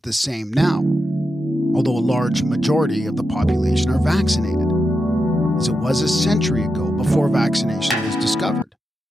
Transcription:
0.58 fm electric piano D3 F#3 A3, analog synth pad D3 A3 B3 C#4 E4
0.63 fm electric piano C#4 E4
3.41 fm electric piano E2 D3 G3, analog synth pad E3 G3 D4 F#4
3.46 fm electric piano A3 B3 F#4
7.06 fm electric piano D3 F#3 A3, analog synth pad D3 A3 B3 C#4 E4
7.12 fm electric piano C#4 E4
7.91 finger snap

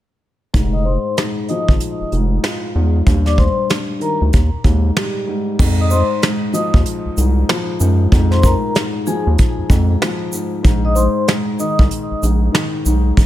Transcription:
0.54 analog synth bass F1, grand piano G#2, kick, closed hi-hat
0.73 vibraphone D#5 D#6
0.85 grand piano G#2, vibraphone C5 C6
1.17 grand piano G#2, cross-stick, snare, closed hi-hat
1.49 grand piano F3, vibraphone D#5 D#6, closed hi-hat
1.68 analog synth bass G#1, kick
1.80 closed hi-hat
2.00 analog synth bass F1
2.12 analog synth bass F1, grand piano G#2, closed hi-hat
2.43 grand piano F4, cross-stick, snare, closed hi-hat
2.75 analog synth bass E2, grand piano G#2
3.06 analog synth bass D#2, grand piano G2, kick, closed hi-hat
3.26 vibraphone D5 D6, snare
3.38 grand piano G2, vibraphone C5 C6, kick
3.70 grand piano G2, cross-stick, snare, closed hi-hat
4.00 grand piano D#3, vibraphone A#4 A#5, closed hi-hat
4.21 analog synth bass D2
4.33 analog synth bass D#2, kick, closed hi-hat
4.53 analog synth bass D#2
4.64 analog synth bass D#2, grand piano G#2, kick, closed hi-hat
4.97 grand piano G3, cross-stick, snare, closed hi-hat
5.27 grand piano G#2
5.59 analog synth bass F2, grand piano G#2, kick, crash
5.80 vibraphone D#5 D#6
5.90 grand piano G#2, vibraphone C5 C6, shaker
6.22 grand piano G#2, cross-stick, snare, closed hi-hat
6.53 grand piano F3, vibraphone D#5 D#6, closed hi-hat, shaker
6.74 analog synth bass D#2, kick
6.86 closed hi-hat
7.05 analog synth bass C2
7.17 analog synth bass C2, grand piano G#2, closed hi-hat, shaker
7.49 grand piano F3, cross-stick, snare, closed hi-hat
7.80 analog synth bass F#2, grand piano G#2, shaker
8.12 analog synth bass F2, grand piano G#2, kick, closed hi-hat
8.31 vibraphone C5 C6, snare
8.43 grand piano G#2, vibraphone A#4 A#5, kick, shaker
8.75 grand piano G#2, cross-stick, snare, closed hi-hat
9.07 grand piano F3, vibraphone G#4 G#5, shaker
9.27 analog synth bass D#2
9.38 kick, closed hi-hat
9.58 analog synth bass F2
9.69 analog synth bass F2, grand piano G#2, kick, shaker
10.01 grand piano F3, cross-stick, snare, closed hi-hat
10.33 grand piano G#2, shaker
10.63 analog synth bass A#1, grand piano G#2, kick, closed hi-hat
10.85 vibraphone D#5 D#6
10.95 grand piano G#2, vibraphone C5 C6, shaker
11.28 grand piano G#2, cross-stick, snare, closed hi-hat
11.59 grand piano D#3, vibraphone D#5 D#6, shaker
11.79 analog synth bass C2, kick
11.91 closed hi-hat
12.11 analog synth bass A#1
12.22 analog synth bass A#1, grand piano G#2, closed hi-hat, shaker
12.52 grand piano D#3, cross-stick, snare, closed hi-hat
12.86 analog synth bass B1, grand piano G#2, shaker
13.17 analog synth bass A#1, kick, closed hi-hat

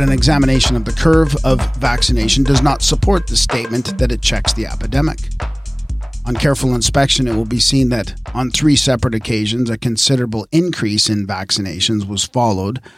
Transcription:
Already playing: sub bass E1
0.07 cross-stick, closed hi-hat, low conga
0.18 kick, closed hi-hat
0.31 closed hi-hat, low conga
0.42 sub bass E1, open hi-hat
0.55 cross-stick, closed hi-hat
0.65 kick, clap, closed hi-hat
0.89 sub bass E1, cross-stick, open hi-hat
1.03 closed hi-hat
1.13 kick, cross-stick, closed hi-hat
1.27 cross-stick, closed hi-hat
1.37 sub bass E1, open hi-hat
1.50 closed hi-hat, low conga
1.60 kick, cross-stick, clap, closed hi-hat
1.74 closed hi-hat
1.85 sub bass E1, cross-stick, open hi-hat
1.98 cross-stick, closed hi-hat
2.08 kick, closed hi-hat
2.21 clap, closed hi-hat, low conga
2.32 sub bass E1, open hi-hat
2.46 cross-stick, closed hi-hat
2.56 kick, clap, closed hi-hat
2.69 cross-stick
2.80 sub bass E1, open hi-hat
2.93 closed hi-hat
3.04 kick, closed hi-hat
3.17 cross-stick, closed hi-hat
3.27 sub bass E1, open hi-hat
3.41 closed hi-hat
3.51 cross-stick, clap, closed hi-hat
3.65 cross-stick, closed hi-hat
3.75 open hi-hat
3.88 cross-stick, closed hi-hat, low conga
3.99 kick, closed hi-hat
4.12 closed hi-hat
4.23 sub bass E1, open hi-hat
4.36 closed hi-hat
4.46 kick, clap, closed hi-hat
4.60 closed hi-hat
4.70 sub bass E1, open hi-hat
4.84 closed hi-hat
4.94 kick, closed hi-hat
5.07 closed hi-hat
5.18 sub bass E1, open hi-hat
5.31 closed hi-hat
5.41 kick, clap, closed hi-hat
5.55 closed hi-hat
5.66 sub bass E1, open hi-hat
5.79 closed hi-hat
5.89 kick, closed hi-hat
6.02 clap, closed hi-hat
6.13 sub bass E1, open hi-hat
6.26 closed hi-hat
6.37 kick, clap, closed hi-hat
6.50 closed hi-hat
6.61 sub bass E1, open hi-hat
6.74 closed hi-hat
6.85 kick, closed hi-hat
6.98 closed hi-hat
7.08 sub bass E1, open hi-hat
7.22 closed hi-hat
7.32 kick, clap, closed hi-hat
7.46 closed hi-hat
7.56 sub bass E1, open hi-hat
7.69 closed hi-hat
7.80 kick, closed hi-hat
7.93 closed hi-hat
8.04 sub bass E1, open hi-hat
8.17 closed hi-hat
8.27 kick, clap, closed hi-hat
8.41 closed hi-hat
8.51 sub bass E1, open hi-hat
8.65 closed hi-hat
8.75 kick, closed hi-hat
8.88 closed hi-hat
8.99 sub bass E1, open hi-hat
9.12 closed hi-hat
9.22 kick, clap, closed hi-hat
9.36 closed hi-hat
9.47 sub bass E1, open hi-hat
9.60 closed hi-hat
9.70 kick, closed hi-hat
9.83 clap, closed hi-hat
9.94 sub bass E1, open hi-hat
10.07 closed hi-hat
10.18 kick, clap, closed hi-hat
10.31 closed hi-hat
10.42 sub bass E1, open hi-hat
10.55 closed hi-hat
10.66 kick, closed hi-hat
10.79 closed hi-hat
10.89 sub bass E1, open hi-hat
11.03 closed hi-hat
11.13 kick, clap, closed hi-hat
11.27 closed hi-hat
11.37 sub bass B1, open hi-hat
11.50 closed hi-hat

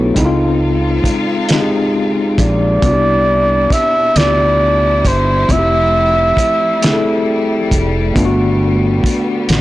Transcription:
Already playing: fretless electric bass B1, string section F#3 G3 A3 B3, tine electric piano A3 B3 D4 E4 F#4 G4 A4 B4 C#5
0.15 fretless electric bass C#2, string section C#3 C4 D#4 F4, tine electric piano G#3 C4 D#4, kick, closed hi-hat
0.19 tine electric piano E4
0.25 tine electric piano F4
1.04 kick, closed hi-hat
1.49 tine electric piano G#3 C4 D#4, snare, closed hi-hat
1.54 tine electric piano G4
1.60 tine electric piano G#4
2.38 fretless electric bass A#1, flugelhorn D5, kick, closed hi-hat
2.82 fretless electric bass C2, string section B2 C3 D4 E4, tine electric piano B3 D4 E4, kick, closed hi-hat
2.87 tine electric piano F#4
2.93 tine electric piano G4
3.70 flugelhorn E5, muted fretless electric bass stroke, kick, closed hi-hat
4.16 fretless electric bass D2, tine electric piano B3 D4 E4, flugelhorn D5, snare, closed hi-hat
4.21 tine electric piano F4
4.27 tine electric piano G4
5.05 fretless electric bass G1, flugelhorn C5, kick, closed hi-hat
5.48 fretless electric bass F1, string section F3 G3 A3, tine electric piano A3 C4 E4, flugelhorn E5, kick, closed hi-hat
5.52 tine electric piano F4
5.59 tine electric piano G4
6.37 muted fretless electric bass stroke, kick, closed hi-hat
6.82 tine electric piano A3 C4 E4, snare, closed hi-hat
6.86 tine electric piano G#4
6.93 tine electric piano A4
7.71 fretless electric bass F1, kick, closed hi-hat
8.14 fretless electric bass G1, string section D3 B3, tine electric piano A3 B3 D4, kick, closed hi-hat
8.18 tine electric piano F4
8.25 tine electric piano F#4
9.04 muted fretless electric bass stroke, kick, closed hi-hat
9.49 fretless electric bass A1, snare, closed hi-hat

